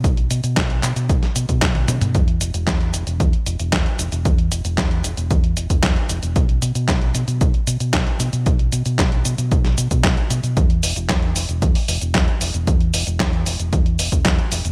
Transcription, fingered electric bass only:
\new Staff \with { instrumentName = "Fingered electric bass" } { \clef bass \time 4/4 \key b \phrygian \tempo 4 = 114 b,,8 b,16 b,16 b,,8 b,16 b,16 b,,16 r16 b,16 b,16 b,,8 b,16 b,16 | e,8 e,,16 e,,16 e,8 e,,16 e,,16 e,16 r16 e,,16 e,,16 e,16 r16 e,,16 e,,16 | e,8 e,,16 e,,16 e,8 e,,16 e,,16 e,8 e,,16 e,,16 e,16 r16 e,,16 e,,16 | b,,8 b,16 b,16 b,,8 b,16 b,16 b,,16 r16 b,16 b,16 b,,16 r16 b,16 b,16 |
b,,8 b,16 b,16 b,,8 b,16 b,16 b,,8 b,16 b,16 b,,16 r16 b,16 b,16 | e,8 e,,16 e,,16 e,8 e,,16 e,,16 e,16 r16 e,,16 e,,16 e,16 r16 e,,16 e,,16 | e,8 e,,16 e,,16 e,8 e,,16 e,,16 e,8 e,,16 e,,16 e,16 r16 e,,16 e,,16 | }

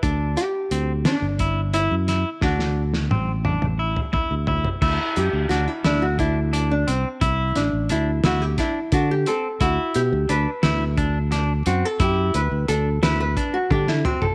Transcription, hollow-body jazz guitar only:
\new Staff \with { instrumentName = "Hollow-body jazz guitar" } { \time 7/8 \key d \mixolydian \tempo 4 = 88 r8 g'4 d'4 e'4 | fis'2~ fis'8 r4 | r8 g'8 fis'16 e'16 d'16 fis'16 e'8. d'16 c'8~ | c'8 d'8 e'8 fis'16 g'16 e'8 fis'16 g'16 a'8 |
fis'8 g'8 b'4 r4 fis'16 a'16 | g'8 b'8 a'8 b'16 b'8 fis'16 g'16 e'16 fis'16 a'16 | }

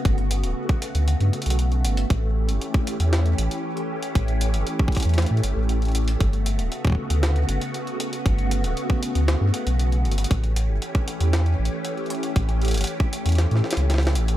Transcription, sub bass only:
\new Staff \with { instrumentName = "Sub bass" } { \clef bass \time 4/4 \key a \mixolydian \tempo 4 = 117 g,,8. d,,16 r8. d,8 g,16 r16 b,,8. g,,8 | a,,8. g,,16 r8. e,8. a,,16 r4 r16 | a,,8. g,,16 r8. e,8 a,16 g,,16 a,,4~ a,,16 | g,,8. d,,16 r8. d,8. g,,16 r4 r16 |
g,,8. d,,16 r8. d,8 g,16 r16 b,,8. g,,8 | a,,8. g,,16 r8. e,8. a,,16 r4 r16 | a,,8. g,,16 r8. e,8 a,16 r16 cis,8. a,,8 | }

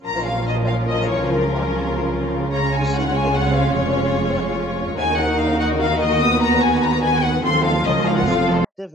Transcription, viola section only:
\new Staff \with { instrumentName = "Viola section" } { \time 3/4 \key bes \minor \tempo 4 = 146 << { des'2.~ | des'2. | des'2.~ | des'2. |
ees'2. | b2. | c'4 des'4 c'4 | } \\ { f2.~ | f2. | aes2.~ | aes2. |
ees2.~ | ees2. | f2. | } >> }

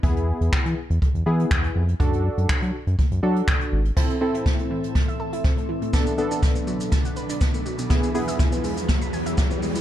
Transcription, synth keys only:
\new Staff \with { instrumentName = "Synth keys" } { \time 4/4 \key a \dorian \tempo 4 = 122 <b e' gis'>4. r4 <b e' gis'>4 r8 | <d' fis' a'>4. r4 <d' fis' a'>4 r8 | <c' e' a'>8 <c' e' a'>4. r2 | <b d' a'>8 <b d' a'>4. r2 |
<b e' gis'>8 <b e' gis'>4. r2 | }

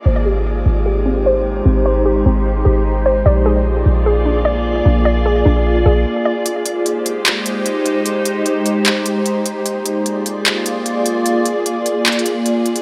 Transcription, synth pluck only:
\new Staff \with { instrumentName = "Synth pluck" } { \time 4/4 \key aes \lydian \tempo 4 = 150 c''8 g'4. g'8 c'8 c''4 | c'8 c''8 g'8 c'4 g'4 c''8 | d''8 aes'4. aes'8 d'8 d''4 | d'8 d''8 aes'8 d'4 aes'4 d''8 |
r1 | r1 | r1 | r1 | }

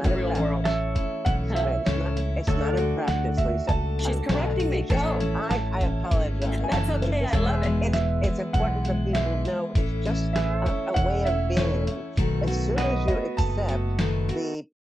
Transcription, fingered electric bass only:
\new Staff \with { instrumentName = "Fingered electric bass" } { \clef bass \time 4/4 \key a \major \tempo 4 = 99 a,,2 b,,4 cis,4 | d,4 d,4 cis,4 b,,4 | a,,4 a,,4 gis,,4 fis,,4 | e,,2 b,,2 |
a,,2 e,,2 | b,,2 fis,,2 | }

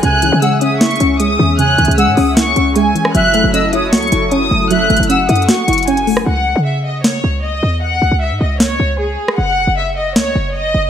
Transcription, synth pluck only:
\new Staff \with { instrumentName = "Synth pluck" } { \time 4/4 \key fis \dorian \tempo 4 = 154 cis8 e8 gis8 cis'8 e'8 cis'8 gis8 e8 | cis8 e8 gis8 cis'8 e'8 cis'8 gis8 e8 | fis8 a8 cis'8 e'8 fis'8 e'8 cis'8 a8 | fis8 a8 cis'8 e'8 fis'8 e'8 cis'8 a8 |
r1 | r1 | r1 | }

